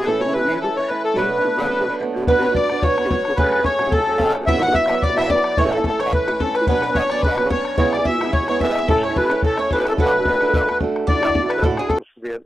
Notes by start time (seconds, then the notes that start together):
0.06 A2 E3 A3 C#4 E4 A4
0.20 C#5
0.28 A3 C#4 E4
0.33 B4
0.48 E3 A3 C#4 E4
0.62 A4
0.76 E3 A3 C#4 E4 C#5
0.88 E3 A3 C#4 E4 B4
1.04 A4
1.16 B2 F#3 A3 B3 D4 B4
1.38 A3 B3 D4 C#5
1.46 B4
1.59 F#3 A3 B3 D4
1.71 A4 B4
1.87 F#3 A3 B3 D4
2.00 F#3 A3 B3 D4
2.27 B3 D4 F#4 B4, bodhran
2.42 C#5, bodhran
2.49 D4 F#4 B4
2.55 D5, bodhran
2.69 B3 D4 F#4 B4, bodhran
2.82 C#5, bodhran
2.98 B3 D4 F#4 B4, bodhran
3.10 B3 D4 F#4 B4, bodhran
3.25 bodhran
3.36 F#3 A3 C#4 G#4 B4, bodhran
3.52 bodhran
3.59 A3 C#4 G#4
3.64 C#5, bodhran
3.79 F#3 A3 C#4 G#4, bodhran
3.91 A4, bodhran
4.07 F#3 A3 C#4 G#4
4.19 F#3 A3 C#4 G#4, bodhran
4.35 bodhran
4.46 G#2 E3 F#3 B3 E4 F#4 E5, bodhran
4.62 F#5, bodhran
4.67 F#3 B3 E4 F#4
4.74 E5, bodhran
4.88 F#3 B3 E4 F#4, bodhran
5.02 D5, bodhran
5.16 F#3 B3 E4 F#4 E5, bodhran
5.29 F#3 B3 E4 F#4 D5, bodhran
5.44 bodhran
5.57 A2 E3 A3 C#4 E4 C#5, bodhran
5.72 A4, bodhran
5.78 A3 C#4 E4
5.84 A4, bodhran
5.99 E3 A3 C#4 E4 C#5, bodhran
6.12 B4, bodhran
6.28 E3 A3 C#4 E4 B4, bodhran
6.40 E3 A3 C#4 E4 A4, bodhran
6.55 B4, bodhran
6.67 B2 F#3 B3 C#4 D4 B4, bodhran
6.82 B4, bodhran
6.88 B3 C#4 D4
6.95 C#5, bodhran
7.10 F#3 B3 C#4 D4 D5, bodhran
7.22 B4, bodhran
7.37 F#3 B3 C#4 D4, bodhran
7.49 F#3 B3 C#4 D4 C#5, bodhran
7.65 bodhran
7.77 C#3 G#3 B3 E4 G#4 C#5, bodhran
7.92 D5, bodhran
7.98 B3 E4 G#4
8.05 E5, bodhran
8.20 G#3 B3 E4 G#4, bodhran
8.33 C#5, bodhran
8.47 G#3 B3 E4 G#4 C#5, bodhran
8.60 G#3 B3 E4 G#4 E5, bodhran
8.71 E5
8.76 E5, bodhran
8.87 A2 A3 C#4 E4 A4, bodhran
9.03 C#5, bodhran
9.08 C#4 E4 A4
9.16 B4, bodhran
9.29 A3 C#4 E4 A4 B4, bodhran
9.42 A4, bodhran
9.57 A3 C#4 E4 A4 C#5, bodhran
9.70 A3 C#4 E4 A4 B4, bodhran
9.85 A4, bodhran
9.98 B2 F#3 A3 D4 F#4 A4 B4, bodhran
10.19 A3 D4 F#4 A4
10.25 bodhran
10.41 A3 D4 F#4 A4, bodhran
10.53 bodhran
10.68 A3 D4 F#4 A4, bodhran
10.80 A3 D4 F#4 A4, bodhran
10.96 bodhran
11.07 D3 D4 E4 F#4 D5, bodhran
11.22 D3 D4 E4 F#4, bodhran
11.29 bodhran
11.35 bodhran
11.42 D3 D4 E4 F#4
11.49 B4, bodhran
11.61 D2 A2 D3 D4 E4 A4, bodhran
11.65 F#4
11.76 D3 D4 E4 G#4, bodhran
11.80 F#4
11.88 A4, bodhran